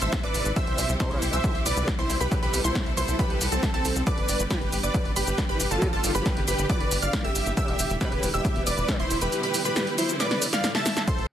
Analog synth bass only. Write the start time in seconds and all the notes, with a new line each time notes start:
0.02 A1
0.24 A1
0.35 A1
0.45 A1
0.67 C2
0.78 C2
0.89 C2
1.11 C2
1.22 C2
1.33 C2
1.55 C2
1.66 C2
1.77 C2
1.99 C2
2.10 C2
2.20 C2
2.42 C2
2.53 C2
2.64 C2
2.86 C2
2.97 C2
3.08 C2
3.30 C2
3.41 C2
3.52 C2
3.74 C2
3.85 C2
3.96 C2
4.18 G1
4.29 G1
4.40 G1
4.61 G1
4.72 G1
4.83 G1
5.05 G1
5.16 G1
5.27 G1
5.49 G1
5.60 G1
5.71 G1
5.93 G1
6.04 G1
6.15 G1
6.37 G1
6.48 G1
6.59 G1
6.80 G1
6.92 G1
7.02 G1
7.24 G1
7.35 G1
7.46 G1
7.68 E1
7.79 E1
7.90 E1
8.12 E1
8.23 E1
8.34 E1
8.56 E1
8.67 E1
8.78 E1
9.00 E1
9.10 E1
9.22 E1
11.19 A1